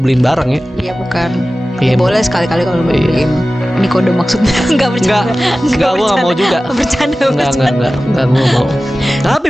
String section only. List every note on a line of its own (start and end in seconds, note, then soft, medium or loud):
0.00 6.79 B2 medium
0.00 6.78 F#3 medium
0.00 2.42 C#5 medium
0.49 6.78 D#4 medium
1.01 9.36 F#5 medium
1.08 8.24 B4 medium
6.81 9.36 C#3 medium
7.30 9.36 G#3 medium
7.41 9.36 E4 medium
7.90 9.36 C#5 medium
8.33 9.36 G#5 medium